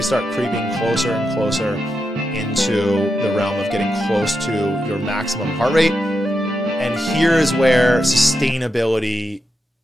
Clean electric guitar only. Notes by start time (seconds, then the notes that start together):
Already playing: G3 A3 D4 G4 B4
0.12 A3 D4 G4 B4
0.32 D4 G4 B4
0.52 G3 A3 D4 G4 B4
0.72 C3 E3 G3 C4 E4 B4
0.93 C3 E3 G3 C4 E4 B4
1.54 D3 A3 C4 F4 C5
1.75 A3 C4 F4 C5
1.95 C4 F4 C5
2.15 D3 A3 C4 F4 C5
2.37 C4 F4 C5
2.57 G3 A3 D4 G4 B4
3.18 D4 G4 B4
3.38 A3 D4 G4 B4
3.58 D4 G4 B4
3.78 G3 A3 D4 G4 B4
4.00 G4 B4
4.04 D4
4.22 D3 A3 C4 F4 C5
4.82 C4 F4 C5
5.02 A3 C4 F4 C5
5.24 C4 F4 C5
5.43 D3 A3 C4 F4
5.48 C5
5.65 G3 A3 D4 G4 B4
5.84 G3 A3 D4 G4 B4
6.45 D4 G4 B4
6.66 A3 D4 G4 B4
6.87 D4 G4 B4
7.07 G3 A3 D4 G4 B4
7.28 C3 E3 G3 C4 E4 B4
7.49 C3 E3 G3 C4 E4 B4
8.11 D3 A3 C4 F4 C5
8.31 A3 C4 F4
8.35 C5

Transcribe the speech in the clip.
start creeping closer and closer into the realm of getting close to your maximum heart rate. And here is where sustainability